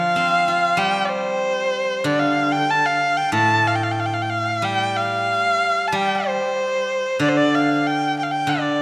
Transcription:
Already playing: guzheng D3 F3, erhu F5
0.16 guzheng C4
0.48 guzheng F4
0.77 guzheng G3, erhu G5
1.05 erhu D5
1.09 erhu C5
2.04 guzheng D3, erhu D5
2.19 erhu F5
2.52 erhu G5
2.70 erhu A5
2.86 erhu F5
3.17 erhu G5
3.32 guzheng A2, erhu A5
3.67 erhu F5
3.76 erhu G5
3.84 erhu F5
3.91 erhu G5
4.00 erhu F5
4.06 erhu G5
4.14 erhu F5
4.22 erhu G5
4.30 erhu F5
4.62 guzheng G3, erhu G5
4.97 erhu F5
5.88 erhu A5
5.92 guzheng G3, erhu G5
6.28 erhu C5
7.20 guzheng D3, erhu D5
7.29 erhu C5
7.37 erhu D5
7.55 erhu F5
7.87 erhu G5
8.19 erhu G5
8.23 erhu F5
8.32 erhu G5
8.47 guzheng D3, erhu D5

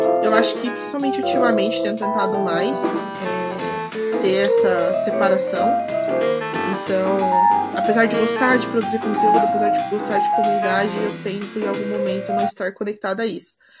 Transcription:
Already playing: grand piano C4 E4 G4 A4
0.01 upright bass C2, vibraphone A4 C5, closed hi-hat
0.05 vibraphone F4 F5
0.22 vibraphone E4 A4 C5 E5, snare, open hi-hat
0.33 upright bass C#2, baritone saxophone G#3, grand piano B3 D#4 F4 G#4, kick, open hi-hat
0.54 baritone saxophone A#3, snare
0.65 baritone saxophone G#3, grand piano B3 D#4 F4 G#4, closed hi-hat
0.87 open hi-hat
0.99 upright bass G2, vibraphone G4 G5, open hi-hat
1.23 vibraphone F4 B4 C#5 F5
1.32 upright bass C2, grand piano B3 D4 E4 G4, kick, open hi-hat
1.36 vibraphone E4 B4 C5 E5
1.65 closed hi-hat
1.85 open hi-hat
1.97 closed hi-hat
2.02 vibraphone B4 E5 G5 B5
2.18 vibraphone A4 A5, open hi-hat
2.29 upright bass C2, mid tom
2.34 vibraphone G4 D5 E5 G5
2.40 mid tom
2.51 mid tom
2.56 baritone saxophone C4
2.62 baritone saxophone B3, mid tom
2.73 mid tom
2.82 grand piano B3 D4 E4 G4, snare
2.94 baritone saxophone G3, snare
3.15 kick, crash
3.25 upright bass C2, baritone saxophone A3, kick
3.52 baritone saxophone G3
3.59 upright bass E2, baritone saxophone A3, kick, hi-hat pedal, ride
3.91 upright bass D2, vibraphone A4, kick, hi-hat pedal, ride
4.12 grand piano A#3 C4 D#4 E4 G#4, vibraphone B4, ride
4.24 upright bass C2, vibraphone C5, kick, ride
4.45 vibraphone A#4, muted upright bass stroke
4.57 upright bass G#1, vibraphone C5, kick, hi-hat pedal, ride
4.71 vibraphone C#5
4.78 ride
4.83 vibraphone D#5
4.89 upright bass E1, kick
4.94 vibraphone E5
5.10 grand piano A3 B3 C4 E4 G4, vibraphone C#5
5.22 upright bass F1, kick, ride
5.26 vibraphone C5
5.48 vibraphone D5
5.54 upright bass G1, grand piano A3 B3 C4 E4 G4, kick, hi-hat pedal, ride
5.58 vibraphone F5
5.80 vibraphone D#5
5.88 upright bass C2, kick, hi-hat pedal, ride
5.92 vibraphone E5
6.07 grand piano F3 A#3 C#4 D#4 G4, vibraphone C5, ride
6.20 upright bass D#2, baritone saxophone A#3, kick, ride
6.40 baritone saxophone A3
6.53 upright bass G2, grand piano F3 A#3 C#4 D#4 G4, baritone saxophone A3, kick, hi-hat pedal, ride
6.64 upright bass D#2
6.74 upright bass C#2, baritone saxophone G3, ride
6.86 upright bass A2, baritone saxophone D#3, kick, hi-hat pedal, ride
7.05 grand piano G#3 A#3 C4 D#4 G4, ride
7.18 upright bass G#2, vibraphone G#5, kick, ride
7.32 vibraphone A#5
7.43 vibraphone G#5
7.50 upright bass G2, grand piano G#3 A#3 C4 D#4 G4, vibraphone G5, kick, hi-hat pedal, ride
7.62 snare
7.72 vibraphone F5, snare, ride
7.83 upright bass D#2, vibraphone D#5, kick, snare, hi-hat pedal, ride
8.03 grand piano G#3 A#3 C4 E4 G#4, kick, ride
8.14 upright bass C2, baritone saxophone A#3, kick, ride
8.36 baritone saxophone A3
8.47 upright bass A#1, baritone saxophone G3, grand piano G#3 A#3 C4 E4 G4, kick, ride
8.81 upright bass G1, vibraphone G5, kick, hi-hat pedal, ride
9.01 grand piano G#3 C4 D#4 F4 G4, ride
9.13 upright bass F1, vibraphone G#5, kick, ride
9.34 vibraphone F5, snare, ride
9.45 upright bass G#1, hi-hat pedal
9.66 kick
9.78 upright bass C2, vibraphone G5, kick, hi-hat pedal, ride
9.98 grand piano G#3 C#4 D#4 F4 B4
10.10 upright bass C#2, vibraphone G#5, kick, ride
10.33 vibraphone F5
10.43 upright bass D#2, kick, hi-hat pedal, ride
10.54 upright bass C#2
10.62 upright bass B1, baritone saxophone G#3, ride
10.74 upright bass F2, baritone saxophone G3, kick, hi-hat pedal, ride
10.86 baritone saxophone F3
10.96 grand piano G3 C4 D4 E4 B4, ride
11.08 upright bass E2, kick, ride
11.41 upright bass D2, kick, hi-hat pedal, ride
11.61 grand piano G3 C4 D4 E4 B4, ride
11.73 upright bass C2, vibraphone B4, kick, hi-hat pedal, ride
11.94 vibraphone C5, ride
12.06 upright bass A#1, vibraphone D5, kick, ride
12.29 vibraphone F5
12.39 upright bass G#1, vibraphone G5, kick, hi-hat pedal, ride

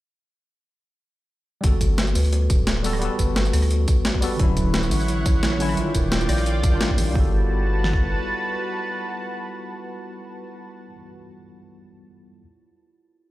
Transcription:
1.61 sub bass G1, tine electric piano G3 B3 F#4, kalimba F#4, kick, closed hi-hat
1.67 tine electric piano A4
1.81 kalimba A4, kick, closed hi-hat, tambourine
1.98 kalimba F#4, snare, closed hi-hat
2.07 tambourine
2.15 sub bass D2, kalimba B4, open hi-hat, tambourine
2.24 tambourine
2.32 kalimba F#4, closed hi-hat
2.50 sub bass D1, kalimba A4, kick, closed hi-hat, tambourine
2.67 kalimba F#4, snare, closed hi-hat
2.76 cross-stick
2.83 tine electric piano G3 B3 F#4 A4, kalimba A4, open hi-hat, tambourine
2.93 cross-stick
2.99 tine electric piano G3 B3, kalimba F#4, closed hi-hat
3.03 tine electric piano F#4 A4
3.19 sub bass G1, kalimba B4, kick, closed hi-hat, tambourine
3.36 kalimba F#4, snare, closed hi-hat
3.45 tambourine
3.53 sub bass D2, kalimba A4, cross-stick, open hi-hat, tambourine
3.62 cross-stick, tambourine
3.71 kalimba F#4, closed hi-hat
3.88 kalimba A4, kick, closed hi-hat, tambourine
4.05 kalimba F#4, snare, closed hi-hat
4.14 kick
4.21 tine electric piano G3 B3 F#4 A4, kalimba B4, open hi-hat, tambourine
4.37 sub bass D1, tine electric piano D3 F#3, kalimba E4, analog synth pad E4 C#5 F#5, kick, closed hi-hat
4.41 tine electric piano C#4 E4
4.57 kalimba A4, kick, closed hi-hat, tambourine
4.74 kalimba E4, snare, closed hi-hat
4.83 tambourine
4.91 sub bass A1, kalimba A4, open hi-hat, tambourine
5.00 tambourine
5.08 kalimba E4, closed hi-hat
5.26 sub bass A1, kalimba C#5, kick, closed hi-hat, tambourine
5.43 kalimba E4, snare, closed hi-hat
5.52 cross-stick
5.59 tine electric piano D3 F#3 C#4 E4, kalimba A4, open hi-hat, tambourine
5.69 cross-stick
5.74 tine electric piano D#3 G3, kalimba F4, analog synth pad F4 D5 G5, closed hi-hat
5.79 tine electric piano D4 F4
5.95 sub bass D#1, kalimba A#4, kick, closed hi-hat, tambourine
6.12 kalimba F4, snare, closed hi-hat
6.21 tambourine
6.29 sub bass A#1, kalimba D5, cross-stick, open hi-hat, tambourine
6.38 cross-stick, tambourine
6.46 kalimba F4, closed hi-hat
6.63 kalimba F5, kick, closed hi-hat, tambourine
6.70 tine electric piano D#3 G3
6.74 tine electric piano D4 F4
6.81 kalimba F5, snare, closed hi-hat
6.90 kick
6.98 sub bass A#1, kalimba G4, open hi-hat, tambourine
7.11 tine electric piano G3 B3
7.15 sub bass G1, kalimba F#4, analog synth pad F#4 B4 A5, tine electric piano F#4, kick
7.20 tine electric piano A4
7.84 snare
7.93 kick

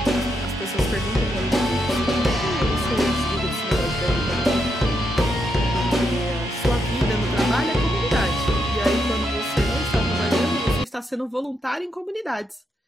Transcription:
Already playing: picked electric bass F#1
0.05 distorted electric guitar F#2 C#3 F#3 A3 C#4 F#4, snare, open hi-hat
0.42 distorted electric guitar F#3 A3 C#4 F#4, muted distorted electric guitar stroke
0.60 distorted electric guitar F#3 A3 C#4 F#4
0.79 picked electric bass F#1, kick, open hi-hat
0.97 distorted electric guitar F#3 A3 C#4 F#4
1.15 picked electric bass F#1, distorted electric guitar F#3 A3 C#4 F#4, kick
1.33 distorted electric guitar F#3 A3 C#4 F#4, snare
1.51 picked electric bass G#1, distorted electric guitar F#2 C#3 F#3 A3 C#4 F#4, lead electric guitar A4, snare, open hi-hat
1.70 picked electric bass F#1, distorted electric guitar F#3 A3 C#4 F#4
1.88 picked electric bass E1, distorted electric guitar F#3 A3 C#4 F#4, lead electric guitar D5, snare
2.07 picked electric bass D#1, distorted electric guitar F#3 A3 C#4 F#4, snare
2.25 picked electric bass D1, distorted electric guitar D2 A2 D3 A3, kick, crash
2.29 distorted electric guitar F4
2.62 picked electric bass D1, distorted electric guitar A2 D3 A3 F4, kick
2.79 distorted electric guitar D3 A3 F4, snare
2.97 distorted electric guitar D2 A2 D3 A3 F4, snare, open hi-hat
3.01 lead electric guitar D5
3.33 distorted electric guitar A2 D3 A3 F4, muted distorted electric guitar stroke
3.37 lead electric guitar E5
3.52 distorted electric guitar D3 A3 F4
3.71 picked electric bass D1, lead electric guitar F5, kick, open hi-hat
3.89 distorted electric guitar D3 A3 F4
4.06 picked electric bass F1, distorted electric guitar A2 D3 A3 F4, kick
4.25 distorted electric guitar D3 A3 F4, snare
4.44 distorted electric guitar D2 A2 D3 A3 F4, snare, open hi-hat
4.48 lead electric guitar E5
4.62 distorted electric guitar D3 A3 F4
4.81 picked electric bass A1, distorted electric guitar A2 D3 A3 F4, lead electric guitar D5, kick
5.00 distorted electric guitar D3 A3 F4
5.17 picked electric bass A#1, distorted electric guitar A#2 F3 A#3 C#4 F4 A#4, kick, open hi-hat
5.21 lead electric guitar A#4
5.54 picked electric bass A#1, distorted electric guitar A#3 C#4 F4 A#4, kick
5.74 distorted electric guitar A#3 C#4 F4 A#4, snare
5.91 distorted electric guitar A#2 F3 A#3 C#4 F4, snare, open hi-hat
5.95 distorted electric guitar A#4
6.30 distorted electric guitar A#3 C#4 F4 A#4, muted distorted electric guitar stroke
6.47 distorted electric guitar A#3 C#4 F4 A#4
6.64 picked electric bass A#1, kick, open hi-hat
6.84 distorted electric guitar A#3 C#4 F4 A#4
7.01 picked electric bass A#1, distorted electric guitar A#3 C#4 F4 A#4, kick
7.20 distorted electric guitar A#3 C#4 F4 A#4, snare
7.37 distorted electric guitar A#2 F3 A#3 C#4 F4 A#4, lead electric guitar A4, snare, open hi-hat
7.56 distorted electric guitar A#3 C#4 F4 A#4
7.75 picked electric bass A#1, distorted electric guitar A#3 C#4, lead electric guitar C#5, kick
7.79 distorted electric guitar F4 A#4
7.93 distorted electric guitar A#3 C#4 F4 A#4
8.11 picked electric bass C#2, distorted electric guitar C#3 G#3 C#4 F4, kick, open hi-hat
8.15 distorted electric guitar G#4
8.47 picked electric bass C#2, distorted electric guitar G#3 C#4, kick
8.53 distorted electric guitar F4 G#4
8.68 distorted electric guitar C#4 F4 G#4
8.84 distorted electric guitar C#3 G#3 C#4 F4 G#4, lead electric guitar C#5, snare, open hi-hat
9.20 distorted electric guitar G#3 C#4 F4 G#4, muted distorted electric guitar stroke
9.24 lead electric guitar E5
9.41 distorted electric guitar C#4 F4 G#4
9.57 picked electric bass C#2, lead electric guitar F5, kick, open hi-hat
9.76 distorted electric guitar C#4 F4 G#4
9.94 picked electric bass F2, distorted electric guitar G#3 C#4 F4, kick
9.98 distorted electric guitar G#4
10.13 distorted electric guitar C#4 F4 G#4, snare
10.31 distorted electric guitar C#3 G#3 C#4 F4 G#4, lead electric guitar C#5, snare, open hi-hat
10.50 distorted electric guitar C#4 F4 G#4
10.67 picked electric bass G1, distorted electric guitar G#3 C#4, lead electric guitar C#5, kick
10.72 distorted electric guitar F4 G#4

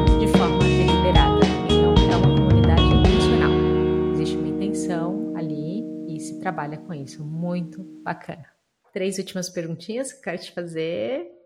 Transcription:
Already playing: picked electric bass C#2, clean electric guitar A#4
0.05 steel-string acoustic guitar F#3 A#3 D#4, kick, closed hi-hat
0.33 steel-string acoustic guitar D#3 F#3 A#3 D#4, clean electric guitar A#4, snare, closed hi-hat
0.60 picked electric bass C#2, steel-string acoustic guitar F#3 A#3 D#4, clean electric guitar F#4, open hi-hat
0.88 picked electric bass D#2, steel-string acoustic guitar D#3 F#3 A#3 D#4, clean electric guitar A#4, closed hi-hat
1.14 steel-string acoustic guitar F#3 A#3 D#4, clean electric guitar G#4, kick, closed hi-hat
1.42 steel-string acoustic guitar D#3 F#3 A#3 D#4, clean electric guitar F#4, snare, closed hi-hat
1.69 picked electric bass D#2, steel-string acoustic guitar F#3 A#3 D#4, clean electric guitar G#4, closed hi-hat
1.96 picked electric bass A#1, steel-string acoustic guitar D#3 F#3 A#3 D#4, clean electric guitar A#4, kick, snare
2.10 snare
2.23 picked electric bass C#2, steel-string acoustic guitar F#3 A#3 D#4, high tom
2.37 high tom
2.51 picked electric bass D#2, steel-string acoustic guitar D#3 F#3 A#3 D#4, mid tom
2.64 mid tom
2.78 picked electric bass D#2, steel-string acoustic guitar F#3 A#3 D#4, clean electric guitar F#4, floor tom
2.91 floor tom
2.99 steel-string acoustic guitar D#3
3.05 picked electric bass D#2, steel-string acoustic guitar F#3, clean electric guitar F#4, kick, snare, crash
3.13 steel-string acoustic guitar A#3
3.19 steel-string acoustic guitar D#4

